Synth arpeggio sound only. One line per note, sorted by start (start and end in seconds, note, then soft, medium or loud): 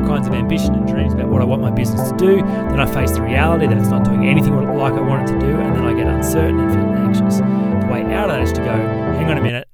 0.31 0.49 E2 loud
0.64 0.92 D2 medium
0.98 1.16 E2 medium
1.32 1.59 G2 medium
1.65 1.93 A2 medium
1.99 2.17 C3 medium
2.33 2.51 G2 medium
2.66 2.77 C2 medium
3.00 3.19 E2 medium
3.34 3.52 E2 medium
3.67 3.86 A2 loud
4.01 4.29 A2 medium
4.35 4.62 A2 medium
4.69 4.87 C3 medium
5.02 5.21 A2 medium
5.36 5.47 C2 medium
5.70 5.88 E2 loud
6.04 6.31 D2 medium
6.37 6.56 E2 medium
6.71 6.99 G2 medium
7.05 7.32 A2 medium
7.39 7.57 C3 medium
7.72 7.90 G2 medium
8.06 8.17 C2 medium
8.40 8.58 E2 medium
8.73 8.92 A2 medium
9.07 9.34 E2 medium
9.41 9.49 A2 medium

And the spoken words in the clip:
kinds of ambition and dreams about what I want my business to do. Then I face the reality that it's not doing anything like I want it to do. And then I get uncertain and feel anxious. The way out of that is to go, hang on a minute.